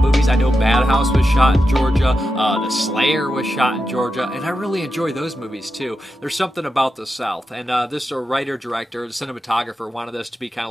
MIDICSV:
0, 0, Header, 1, 6, 480
1, 0, Start_track
1, 0, Tempo, 405405
1, 1114, Time_signature, 4, 2, 24, 8
1, 12604, End_track
2, 0, Start_track
2, 0, Title_t, "Synth bell"
2, 0, Program_c, 0, 98
2, 0, Note_on_c, 0, 81, 106
2, 825, Note_off_c, 0, 81, 0
2, 875, Note_on_c, 0, 85, 80
2, 1101, Note_on_c, 0, 83, 106
2, 1103, Note_off_c, 0, 85, 0
2, 2020, Note_off_c, 0, 83, 0
2, 2078, Note_on_c, 0, 81, 87
2, 2988, Note_off_c, 0, 81, 0
2, 3036, Note_on_c, 0, 83, 88
2, 4668, Note_off_c, 0, 83, 0
2, 4715, Note_on_c, 0, 85, 72
2, 4942, Note_off_c, 0, 85, 0
2, 4960, Note_on_c, 0, 86, 106
2, 6830, Note_off_c, 0, 86, 0
2, 6881, Note_on_c, 0, 82, 92
2, 8510, Note_off_c, 0, 82, 0
2, 8547, Note_on_c, 0, 85, 82
2, 8779, Note_off_c, 0, 85, 0
2, 8802, Note_on_c, 0, 83, 93
2, 9710, Note_off_c, 0, 83, 0
2, 9752, Note_on_c, 0, 82, 82
2, 10666, Note_off_c, 0, 82, 0
2, 12604, End_track
3, 0, Start_track
3, 0, Title_t, "Synth keys"
3, 0, Program_c, 1, 88
3, 0, Note_on_c, 1, 61, 79
3, 149, Note_off_c, 1, 61, 0
3, 163, Note_on_c, 1, 61, 84
3, 632, Note_on_c, 1, 73, 93
3, 873, Note_on_c, 1, 81, 95
3, 1101, Note_off_c, 1, 61, 0
3, 1115, Note_on_c, 1, 61, 92
3, 1577, Note_off_c, 1, 61, 0
3, 1591, Note_on_c, 1, 61, 80
3, 2058, Note_off_c, 1, 61, 0
3, 2072, Note_on_c, 1, 61, 89
3, 2073, Note_off_c, 1, 73, 0
3, 2314, Note_off_c, 1, 81, 0
3, 2553, Note_on_c, 1, 73, 88
3, 2791, Note_on_c, 1, 81, 93
3, 3033, Note_off_c, 1, 61, 0
3, 3033, Note_off_c, 1, 73, 0
3, 3033, Note_off_c, 1, 81, 0
3, 3037, Note_on_c, 1, 64, 93
3, 3497, Note_off_c, 1, 64, 0
3, 3511, Note_on_c, 1, 64, 83
3, 3978, Note_off_c, 1, 64, 0
3, 3992, Note_on_c, 1, 64, 81
3, 4478, Note_on_c, 1, 76, 78
3, 4718, Note_on_c, 1, 83, 90
3, 4944, Note_off_c, 1, 64, 0
3, 4958, Note_on_c, 1, 64, 93
3, 5423, Note_off_c, 1, 64, 0
3, 5437, Note_on_c, 1, 64, 77
3, 5896, Note_off_c, 1, 64, 0
3, 5911, Note_on_c, 1, 64, 87
3, 5916, Note_off_c, 1, 76, 0
3, 6156, Note_off_c, 1, 83, 0
3, 6390, Note_on_c, 1, 76, 96
3, 6638, Note_on_c, 1, 83, 86
3, 6859, Note_off_c, 1, 64, 0
3, 6872, Note_off_c, 1, 76, 0
3, 6873, Note_on_c, 1, 64, 96
3, 6876, Note_off_c, 1, 83, 0
3, 7341, Note_off_c, 1, 64, 0
3, 7355, Note_on_c, 1, 64, 76
3, 7827, Note_off_c, 1, 64, 0
3, 7842, Note_on_c, 1, 64, 90
3, 8315, Note_on_c, 1, 76, 86
3, 8549, Note_on_c, 1, 85, 91
3, 8777, Note_off_c, 1, 64, 0
3, 8791, Note_on_c, 1, 64, 93
3, 9262, Note_off_c, 1, 64, 0
3, 9276, Note_on_c, 1, 64, 78
3, 9743, Note_off_c, 1, 64, 0
3, 9754, Note_off_c, 1, 76, 0
3, 9758, Note_on_c, 1, 64, 84
3, 9992, Note_off_c, 1, 85, 0
3, 10234, Note_on_c, 1, 76, 84
3, 10478, Note_on_c, 1, 82, 91
3, 10714, Note_off_c, 1, 76, 0
3, 10716, Note_off_c, 1, 64, 0
3, 10716, Note_off_c, 1, 82, 0
3, 12604, End_track
4, 0, Start_track
4, 0, Title_t, "Ambient pad"
4, 0, Program_c, 2, 92
4, 0, Note_on_c, 2, 55, 85
4, 0, Note_on_c, 2, 57, 74
4, 0, Note_on_c, 2, 61, 91
4, 2996, Note_off_c, 2, 61, 0
4, 2997, Note_off_c, 2, 57, 0
4, 3035, Note_on_c, 2, 62, 78
4, 3035, Note_on_c, 2, 71, 94
4, 3037, Note_on_c, 2, 64, 75
4, 6828, Note_off_c, 2, 55, 0
4, 6836, Note_off_c, 2, 62, 0
4, 6836, Note_off_c, 2, 71, 0
4, 6876, Note_on_c, 2, 61, 77
4, 6877, Note_on_c, 2, 54, 82
4, 6877, Note_on_c, 2, 58, 88
4, 10668, Note_off_c, 2, 64, 0
4, 10677, Note_off_c, 2, 54, 0
4, 10677, Note_off_c, 2, 58, 0
4, 10677, Note_off_c, 2, 61, 0
4, 12604, End_track
5, 0, Start_track
5, 0, Title_t, "808-style bass"
5, 0, Program_c, 3, 38
5, 0, Note_on_c, 3, 33, 97
5, 1306, Note_off_c, 3, 33, 0
5, 1357, Note_on_c, 3, 33, 104
5, 1816, Note_off_c, 3, 33, 0
5, 1833, Note_on_c, 3, 33, 98
5, 2295, Note_off_c, 3, 33, 0
5, 2315, Note_on_c, 3, 33, 103
5, 2545, Note_off_c, 3, 33, 0
5, 12604, End_track
6, 0, Start_track
6, 0, Title_t, "Drums"
6, 156, Note_on_c, 9, 42, 70
6, 164, Note_on_c, 9, 38, 108
6, 274, Note_off_c, 9, 42, 0
6, 282, Note_off_c, 9, 38, 0
6, 395, Note_on_c, 9, 42, 70
6, 514, Note_off_c, 9, 42, 0
6, 637, Note_on_c, 9, 42, 65
6, 755, Note_off_c, 9, 42, 0
6, 877, Note_on_c, 9, 42, 85
6, 996, Note_off_c, 9, 42, 0
6, 1115, Note_on_c, 9, 42, 81
6, 1233, Note_off_c, 9, 42, 0
6, 1352, Note_on_c, 9, 42, 56
6, 1357, Note_on_c, 9, 36, 94
6, 1471, Note_off_c, 9, 42, 0
6, 1476, Note_off_c, 9, 36, 0
6, 1592, Note_on_c, 9, 42, 83
6, 1711, Note_off_c, 9, 42, 0
6, 1833, Note_on_c, 9, 36, 90
6, 1834, Note_on_c, 9, 42, 35
6, 1837, Note_on_c, 9, 46, 49
6, 1914, Note_off_c, 9, 42, 0
6, 1914, Note_on_c, 9, 42, 49
6, 1951, Note_off_c, 9, 36, 0
6, 1955, Note_off_c, 9, 46, 0
6, 1994, Note_off_c, 9, 42, 0
6, 1994, Note_on_c, 9, 42, 62
6, 2076, Note_off_c, 9, 42, 0
6, 2076, Note_on_c, 9, 42, 67
6, 2084, Note_on_c, 9, 38, 107
6, 2194, Note_off_c, 9, 42, 0
6, 2202, Note_off_c, 9, 38, 0
6, 2314, Note_on_c, 9, 42, 68
6, 2315, Note_on_c, 9, 36, 84
6, 2433, Note_off_c, 9, 36, 0
6, 2433, Note_off_c, 9, 42, 0
6, 12604, End_track
0, 0, End_of_file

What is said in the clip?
movies. I know Madhouse was shot in Georgia. Uh, the Slayer was shot in Georgia, and I really enjoy those movies too. There's something about the South, and uh, this uh, writer, director, cinematographer wanted this to be kind of